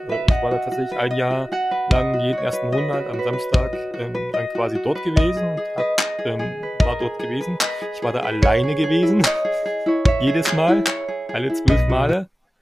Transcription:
Already playing: ukulele F#4 D#5, harp B4 D#5
0.09 ukulele B4, harp E5
0.28 ukulele D#5, harp F#5, kick
0.51 ukulele F#4
0.72 ukulele F#4
0.92 ukulele B4
1.11 ukulele D#5
1.30 ukulele F#4
1.52 ukulele F#4, harp F#5
1.71 ukulele B4
1.91 ukulele D#5, kick
1.95 harp D#5
2.13 ukulele F#4
2.33 ukulele F#4
2.38 harp C#5
2.53 ukulele B4
2.72 ukulele D#5
2.77 harp B4
2.93 ukulele F#4
3.13 ukulele F#4
3.19 harp B4
3.33 ukulele B4
3.53 ukulele D#5, kick
3.73 ukulele F#4
3.94 ukulele F#4
4.15 ukulele B4
4.34 ukulele D#5
4.55 ukulele F#4
4.75 ukulele F#4
4.95 ukulele B4
5.16 ukulele D#5, harp D#5, kick
5.37 ukulele G#4
5.57 ukulele G#4
5.78 ukulele B4, harp D#5
5.98 ukulele D#5, clap
6.19 ukulele G#4
6.39 ukulele G#4
6.63 harp B4
6.80 harp A#4, ukulele D#5, kick
7.00 ukulele G#4
7.19 ukulele G#4
7.41 ukulele B4
7.61 harp B4, ukulele D#5, clap
7.82 ukulele G#4
8.02 ukulele G#4
8.22 ukulele B4, harp B4
8.42 ukulele C#5, harp C#5, kick
8.63 ukulele G#4
8.84 ukulele G#4
9.03 ukulele E4
9.24 ukulele C#5, harp D#5, clap
9.45 ukulele G#4
9.66 ukulele G#4
9.86 ukulele E4, harp C#5
10.05 ukulele C#5, harp E5, kick
10.27 ukulele G#4
10.46 ukulele G#4, clap
10.68 ukulele E4
10.87 ukulele C#5, clap
11.08 ukulele G#4
11.29 ukulele G#4
11.50 ukulele E4
11.68 upright bass B1, harp B4, ukulele D#5, kick
11.89 ukulele F#4
12.09 ukulele F#4

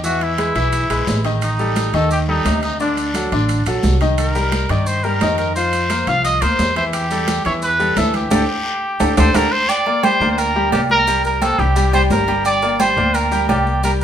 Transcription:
Already playing: upright bass E2
0.04 grand piano E3 E4 E5, trumpet F#4, high conga, long guiro, maracas
0.21 trumpet E4, high conga, high timbale
0.38 grand piano G#3 G#4 B4, high conga, high timbale, low timbale, short guiro, maracas
0.55 upright bass B1, grand piano E3 E4 E5, high conga, high timbale, short guiro, maracas
0.72 high conga, high timbale, long guiro, maracas
0.90 upright bass A#1, grand piano G#3 G#4 B4, high conga, high timbale, maracas
1.07 upright bass A1, high conga, low timbale, short guiro, maracas
1.24 grand piano D#3 D#4 D#5, high conga, high timbale, short guiro, maracas
1.42 trumpet D#4, high conga, high timbale, long guiro, maracas
1.59 grand piano G3 G4 A4, high conga, maracas
1.76 high conga, high timbale, low timbale, short guiro, maracas
1.93 upright bass D#2, grand piano D#3 D#4 D#5, trumpet A4, high conga, high timbale, short guiro, maracas
2.11 trumpet G4, high conga, long guiro, maracas
2.28 grand piano G3 G4 A4, trumpet D#4, high conga
2.45 upright bass D2, grand piano C3 D#4 D#5, high conga, high timbale, low timbale, short guiro, maracas
2.62 trumpet D#4, high timbale, short guiro, maracas
2.80 grand piano D3 D4 D5, trumpet D4, high conga, long guiro, maracas
2.97 trumpet D4, high conga, high timbale, maracas
3.14 grand piano F#3 F#4 A4, high conga, high timbale, low timbale, short guiro, maracas
3.32 upright bass A1, grand piano D3 D4 D5, high conga, high timbale, short guiro, maracas
3.49 high conga, high timbale, long guiro, maracas
3.66 upright bass A#1, grand piano F#3 F#4 A4, high conga, high timbale, maracas
3.83 upright bass C2, high conga, low timbale, short guiro, maracas
4.01 grand piano D#3 D#4 D#5, high conga, high timbale, short guiro, maracas
4.18 trumpet A#4, high conga, high timbale, long guiro, maracas
4.35 grand piano G3 G4 A#4, high conga, maracas
4.52 high conga, high timbale, low timbale, short guiro, maracas
4.69 upright bass G2, grand piano D#3 D#4 D#5, trumpet D5, high conga, high timbale, short guiro, maracas
4.87 trumpet C5, high conga, long guiro, maracas
5.04 grand piano G3 G4 A#4, trumpet A#4, high conga, maracas
5.21 upright bass F2, grand piano D#3 D#4 D#5, high conga, high timbale, low timbale, short guiro, maracas
5.38 trumpet A#4, high timbale, short guiro, maracas
5.56 grand piano F3 F4 F5, trumpet C5, high conga, long guiro, maracas
5.73 high conga, high timbale, maracas
5.90 grand piano A#3 A#4 C5, high conga, high timbale, low timbale, short guiro, maracas
6.07 upright bass C2, grand piano F3 F4 F5, trumpet F5, high conga, high timbale, short guiro, maracas
6.24 trumpet D#5, high conga, high timbale, maracas
6.42 upright bass D2, grand piano A#3 A#4 C5, trumpet C5, high conga, high timbale, maracas
6.59 upright bass E2, high conga, low timbale, short guiro, maracas
6.76 grand piano E3 E4 E5, trumpet C5, high conga, high timbale, short guiro, maracas
6.93 trumpet G4, high conga, high timbale, long guiro, maracas
7.11 grand piano G3 G4 A4, high conga, maracas
7.28 high conga, high timbale, low timbale, short guiro, maracas
7.45 upright bass E2, grand piano E3 E4 E5, trumpet C#5, high conga, high timbale, short guiro, maracas
7.62 trumpet B4, high conga, long guiro, maracas
7.79 grand piano G3 G4 A4, high conga, maracas
7.97 upright bass D2, grand piano E3 E4 E5, trumpet A4, high conga, high timbale, low timbale, short guiro, maracas
8.14 trumpet G4, high conga, high timbale, short guiro, maracas
8.31 upright bass D2, grand piano D4 G4 A4, high conga, high timbale, long guiro, maracas
9.00 upright bass D2, grand piano D4 G4 A4, high conga, high timbale, long guiro, maracas
9.17 upright bass D2, grand piano D4 G4 A4, trumpet C5, high conga, high timbale, long guiro, maracas
9.34 upright bass D2, grand piano D4 G4 A4, trumpet A#4, high conga, high timbale, long guiro, maracas
9.52 trumpet C5
9.69 trumpet D5, high conga, low agogo, maracas
9.86 grand piano A#3 A#4 D5, high conga, low agogo
10.03 grand piano G3 G4 G5, trumpet C5, high conga, low timbale, low agogo, maracas
10.21 upright bass D2, grand piano A#3 A#4 D5, high conga, maracas
10.31 trumpet C5
10.38 trumpet A#4, high conga, low agogo, maracas
10.55 grand piano G3 G4 G5, high conga
10.72 upright bass C2, grand piano A#3 A#4 D5, trumpet G4, high conga, low timbale, low agogo, maracas
10.90 trumpet A#4, high conga, maracas
11.07 grand piano G3 G4 G5, high conga, low agogo, maracas
11.24 trumpet A#4, high conga, maracas
11.42 grand piano A#3 A#4 C5, trumpet A4, high conga, low timbale, low agogo, maracas
11.58 upright bass C2, grand piano G3 G4 G5, trumpet G4, high conga, maracas
11.76 grand piano G3 G4 G5, high conga, low agogo, maracas
11.93 grand piano G3 G4 G5, trumpet C5, high conga, low agogo, maracas
12.10 upright bass G1, trumpet A#4, high conga, low timbale, maracas
12.28 grand piano G3 G4 G5, low agogo, maracas
12.45 trumpet D5, high conga, low agogo, maracas
12.62 grand piano A#3 A#4 D5, high conga, low agogo, maracas
12.80 grand piano G3 G4 G5, trumpet C5, high conga, low timbale, low agogo, maracas
12.97 upright bass D2, grand piano A#3 A#4 D5, high conga, maracas
13.14 trumpet A#4, high conga, low agogo, maracas
13.31 grand piano G3 G4 G5, high conga, maracas
13.49 upright bass C2, grand piano A#3 A#4 D5, trumpet G4, high conga, low timbale, low agogo, maracas
13.67 maracas
13.84 grand piano G3 G4 G5, trumpet A#4, high conga, low agogo, maracas

